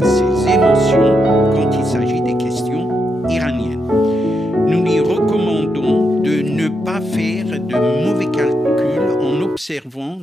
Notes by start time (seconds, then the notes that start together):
0.02 C#2 F#4 B4
0.35 G#2
0.47 A4 F#5
0.62 G#4 E5
0.66 C#3
0.92 E4 C#5
0.98 A4
1.25 G#2 F#5
1.29 A4
1.60 C#3
1.92 B2
2.23 B3
2.56 B2
2.90 F#3 F#5
3.24 E2 E5
3.58 B2
3.89 A2 C#4 A4
4.24 E3
4.53 A2 F#4
4.86 E3 A4
5.17 A2 G#4
5.54 E3
5.84 A2 A3 F#4
6.18 F#3
6.51 A2
6.82 F#3
7.12 A2
7.44 F#3
7.73 B2 A4 D#5
8.06 D#4
8.34 F#4 A4
8.65 D#4 C#5
8.97 F#4 B4
9.31 D#4